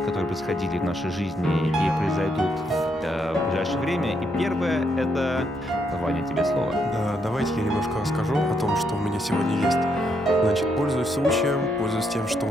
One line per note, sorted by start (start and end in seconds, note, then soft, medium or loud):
0.00 1.39 C#2 medium
0.00 0.78 C#3 medium
0.00 0.46 G#3 medium
0.00 0.44 G#4 medium
0.00 0.18 F5 medium
0.15 1.40 F4 medium
0.47 1.41 G#3 medium
0.80 1.42 C#3 soft
1.44 3.32 D#2 medium
1.44 3.32 D#3 medium
1.74 3.00 A#3 medium
1.74 2.41 G#5 loud
2.07 3.32 D#4 medium
2.38 3.33 F#4 medium
2.38 2.72 F#5 loud
2.70 3.34 A#4 medium
2.70 3.37 D#5 medium
3.34 4.30 F1 medium
3.34 4.31 F2 medium
3.34 4.29 F4 soft
3.34 4.04 C#5 medium
3.68 4.32 C#3 medium
4.00 4.33 F3 medium
4.34 5.32 F1 medium
4.34 5.33 F2 medium
4.68 5.34 C3 soft
5.03 5.35 F3 soft
5.37 7.36 C#2 medium
5.68 6.40 F5 medium
5.72 7.04 G#2 soft
6.05 7.36 C#3 medium
6.37 7.37 F3 soft
6.37 6.73 D#5 medium
6.72 7.38 G#3 soft
6.72 7.35 F5 medium
7.39 9.28 D#1 medium
7.39 9.28 D#2 medium
7.70 8.96 A#2 medium
7.70 8.32 G#5 medium
8.04 9.28 D#3 medium
8.35 9.29 F#3 medium
8.35 8.65 F#5 medium
8.68 9.30 A#3 medium
8.68 9.28 A#5 loud
9.32 11.24 F1 medium
9.32 11.24 F2 medium
9.62 10.90 C3 medium
9.62 10.30 F5 loud
9.96 11.24 A3 medium
10.26 11.25 C4 medium
10.26 11.24 A4 medium
10.26 11.22 D#5 loud
10.62 11.26 D#4 medium
11.25 12.49 A#1 medium
11.25 12.49 A#2 medium
11.25 12.49 F4 medium
11.25 12.49 C#5 medium
11.62 12.49 F3 medium
11.95 12.49 A#3 medium
12.31 12.49 C#4 medium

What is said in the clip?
которые происходили в нашей жизни и произойдут э, в ближайшее время. И первое— это... Ваня, тебе слово. Да, давайте я немножко расскажу о том, что у меня сегодня есть. Значит, пользуясь случаем, пользуясь тем, что у